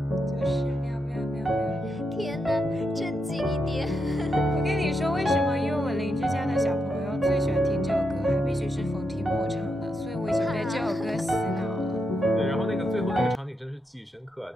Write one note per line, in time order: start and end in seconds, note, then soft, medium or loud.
0.00 0.41 C#2 medium
0.00 0.42 C#3 medium
0.00 0.77 F#4 medium
0.00 0.77 B4 medium
0.10 0.44 F#3 soft
0.10 0.44 A3 soft
0.10 0.39 C#5 soft
0.41 1.44 C#2 medium
0.41 1.14 F4 soft
0.41 1.42 C#5 medium
0.45 1.45 C#3 medium
1.15 1.47 G#3 soft
1.15 1.48 C#4 soft
1.15 1.48 F4 soft
1.45 2.47 A2 medium
1.45 2.45 C#5 medium
1.45 2.43 F#5 medium
1.67 2.31 E3 soft
1.82 2.15 A3 soft
1.99 2.95 C#4 soft
2.16 2.79 A3 soft
2.33 2.63 E3 soft
2.45 3.40 A2 medium
2.45 3.39 C#5 soft
2.45 3.44 E5 medium
2.64 3.27 E3 soft
2.80 3.11 A3 soft
2.96 3.42 C#4 soft
3.13 3.42 A3 soft
3.29 3.43 E3 medium
3.39 4.31 F#4 medium
3.39 4.36 D5 medium
3.43 4.33 D2 medium
3.59 4.18 A2 soft
3.74 4.01 D3 soft
3.89 4.81 F#3 soft
4.03 4.65 D3 soft
4.19 4.49 A2 soft
4.33 5.26 D2 medium
4.33 5.26 A4 medium
4.33 5.31 F#5 medium
4.51 5.13 A2 soft
4.67 4.96 D3 medium
4.82 5.28 F#3 medium
4.98 5.28 D3 medium
5.15 5.29 A2 medium
5.26 6.25 F#2 medium
5.26 6.23 C#5 medium
5.26 6.28 G#5 loud
5.46 6.09 C#3 soft
5.61 5.92 A3 medium
5.77 7.05 C#4 medium
5.94 6.58 A3 soft
6.11 6.42 C#3 soft
6.23 6.59 F#5 medium
6.27 7.23 F#2 medium
6.44 7.10 C#3 soft
6.55 6.92 C#5 medium
6.60 6.92 A3 soft
6.90 7.25 A3 soft
6.90 7.22 D5 medium
7.11 7.27 C#3 soft
7.22 8.22 F#4 medium
7.22 7.54 C#5 medium
7.26 8.24 C#2 medium
7.43 8.09 G#2 soft
7.55 7.90 C#3 soft
7.55 7.92 C#5 medium
7.75 8.25 F#3 soft
7.89 8.25 C#3 soft
7.89 8.26 E5 medium
8.10 8.27 G#2 soft
8.24 9.27 C#2 medium
8.24 9.28 C#5 medium
8.29 9.27 F4 soft
8.44 9.10 G#2 soft
8.61 8.94 C#3 soft
8.77 9.28 F3 soft
8.96 9.30 C#3 soft
9.12 9.29 G#2 soft
9.26 10.27 C#5 medium
9.26 10.25 F#5 medium
9.31 10.29 A2 medium
9.47 10.13 E3 soft
9.65 9.96 C#4 soft
9.82 10.79 E4 soft
9.98 10.63 C#4 soft
10.14 10.47 E3 soft
10.28 11.26 A2 medium
10.28 11.26 C#5 medium
10.28 11.31 E5 medium
10.48 11.12 E3 soft
10.64 10.96 C#4 soft
10.81 11.28 E4 soft
10.98 11.29 C#4 soft
11.13 11.29 E3 medium
11.29 12.23 A2 medium
11.29 12.27 F#5 medium
11.33 12.22 A4 medium
11.46 12.08 F#3 medium
11.61 11.92 A3 soft
11.77 12.69 C#4 medium
11.93 12.53 A3 medium
12.09 12.37 F#3 soft
12.22 13.15 A2 medium
12.22 13.13 C#5 medium
12.39 13.00 F#3 medium
12.55 12.84 A3 medium
12.71 13.17 C#4 medium
12.85 13.17 A3 medium
13.02 13.17 F#3 medium
13.10 13.17 G#5 medium
13.16 13.35 B2 medium
13.16 13.35 B4 medium
13.16 13.35 F#5 loud